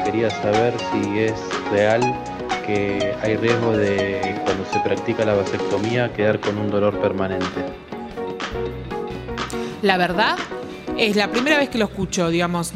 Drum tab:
HH |x---x---x---x---x---x---x---o-x-|x---x---x---x---x---x---x---o-x-|x---x---x---x---x---x---x---x-x-|--------------------------------|
CP |--------x---------------x-------|--------x---------------x-------|--------x-----------------------|--------x---------------x-------|
SD |--------o---------------o-------|--------o---------------o-------|--------o---------------oooooooo|--------o---------------o-------|
BD |o-----o---------o---o-------o---|o-----o-----o---o---o-----------|o-----o-----o---o---o-----------|o-----o-----o-------o-------o---|

HH |--------------------------------|--------------------------------|
CP |--------x---------------x-------|--------x---------------x-------|
SD |--------o---------------o-------|--------o---------------o-------|
BD |o-----o-----o-------o-----------|o-----o-----o-------o-------o---|